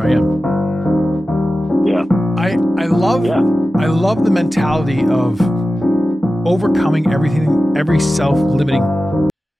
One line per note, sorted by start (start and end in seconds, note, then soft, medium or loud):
0.03 0.31 D#2 medium
0.03 0.31 G3 soft
0.03 0.31 C4 medium
0.03 0.31 D#4 medium
0.44 0.79 G1 medium
0.85 1.13 D#2 medium
0.85 1.13 G3 soft
0.85 1.13 C4 soft
0.85 1.13 D#4 medium
1.28 1.63 D#2 medium
1.28 1.63 G3 medium
1.69 1.96 F3 medium
1.69 1.97 G3 soft
1.69 1.97 C#4 soft
1.69 1.97 D#4 medium
2.10 2.45 A#1 medium
2.52 2.79 F3 soft
2.52 2.79 G3 soft
2.52 2.79 C#4 soft
2.52 2.79 D#4 soft
2.91 3.27 A#1 medium
2.91 3.27 A#2 medium
3.34 3.61 F3 medium
3.34 3.62 G3 soft
3.34 3.61 C#4 medium
3.34 3.62 D#4 medium
3.75 4.10 A#1 medium
4.16 4.44 F3 medium
4.16 4.44 G3 soft
4.16 4.44 C#4 soft
4.16 4.44 D#4 soft
4.57 4.92 A#1 medium
4.97 5.25 F3 medium
4.97 5.26 G3 soft
4.97 5.26 C#4 soft
4.97 5.26 D#4 medium
5.40 5.75 A#1 medium
5.81 6.09 F3 medium
5.81 6.09 G3 soft
5.81 6.09 C#4 soft
5.81 6.09 D#4 medium
6.23 6.58 A#1 medium
6.63 6.91 F3 medium
6.63 6.92 G3 soft
6.63 6.91 C#4 soft
6.63 6.92 D#4 soft
7.06 7.41 A#1 medium
7.46 7.74 F3 soft
7.46 7.75 G3 soft
7.46 7.75 C#4 soft
7.46 7.75 D#4 medium
7.88 8.23 D#2 medium
7.88 8.24 G3 medium
8.30 8.58 D#2 medium
8.30 8.58 G3 soft
8.30 8.58 C4 soft
8.30 8.58 D#4 medium
8.71 9.06 G1 medium
8.71 9.06 G2 medium
9.12 9.30 D#2 soft
9.12 9.30 G3 soft
9.12 9.30 C4 soft
9.12 9.30 D#4 soft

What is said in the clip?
i am Yeah. i i love Yeah. i love the mentality of overcoming everything every self-limiting